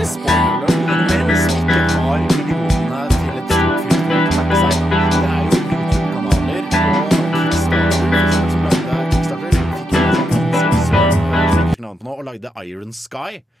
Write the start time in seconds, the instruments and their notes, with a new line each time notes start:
Already playing: string section G3 B3 D4 G4
0.08 muted clean electric guitar stroke
0.27 fingered electric bass E2, clean electric guitar G3 D4 E4 B4, closed hi-hat, shaker
0.68 fingered electric bass E3, muted clean electric guitar stroke, snare, closed hi-hat, shaker
0.88 clean electric guitar G3 D4 E4 B4
1.09 fingered electric bass E2, closed hi-hat, shaker
1.29 clean electric guitar G3 D4 E4 B4
1.49 muted clean electric guitar stroke, closed hi-hat, shaker
1.68 clean electric guitar G3 D4 E4 B4, snare
1.89 closed hi-hat, shaker
2.30 snare, closed hi-hat, shaker
2.49 fingered electric bass E3, muted clean electric guitar stroke
2.70 kick, closed hi-hat, shaker
3.10 fingered electric bass E2, kick, closed hi-hat, shaker
3.29 muted clean electric guitar stroke
3.50 fingered electric bass E2, clean electric guitar G3 D4 E4 B4, closed hi-hat, shaker
3.90 fingered electric bass E3, muted clean electric guitar stroke, snare, closed hi-hat, shaker
4.10 clean electric guitar G3 D4 E4 B4
4.30 fingered electric bass E2, closed hi-hat, shaker
4.50 clean electric guitar G3 D4 E4 B4
4.71 muted clean electric guitar stroke, closed hi-hat, shaker
4.91 clean electric guitar G3 D4 E4 B4
5.11 closed hi-hat, shaker
5.51 snare, closed hi-hat, shaker
5.72 fingered electric bass E3, muted clean electric guitar stroke
5.92 kick, closed hi-hat, shaker
6.31 fingered electric bass E2, kick, closed hi-hat, shaker
6.52 muted clean electric guitar stroke
6.71 fingered electric bass E2, clean electric guitar G3 D4 E4 B4, closed hi-hat, shaker
6.92 snare
7.11 fingered electric bass E3, muted clean electric guitar stroke, snare, closed hi-hat, shaker
7.33 clean electric guitar G3 D4 E4 B4
7.51 fingered electric bass E2, closed hi-hat, shaker
7.72 clean electric guitar G3 D4 E4 B4
7.91 muted clean electric guitar stroke, closed hi-hat, shaker
8.12 clean electric guitar G3 D4 E4 B4
8.32 closed hi-hat, shaker
8.71 snare, closed hi-hat, shaker
8.92 fingered electric bass E3, muted clean electric guitar stroke
9.11 kick, closed hi-hat, shaker
9.52 fingered electric bass E2, kick, snare, shaker
9.73 muted clean electric guitar stroke
9.91 fingered electric bass E2, clean electric guitar G3 D4 E4 B4, snare, shaker
10.13 snare
10.31 fingered electric bass E3, muted clean electric guitar stroke, high tom, shaker
10.53 clean electric guitar G3 D4 E4 B4
10.72 fingered electric bass E2, high tom, shaker
10.93 clean electric guitar G3 D4 E4 B4, mid tom
11.11 muted clean electric guitar stroke, mid tom, shaker
11.33 clean electric guitar G3 D4 E4 B4
11.51 mid tom, shaker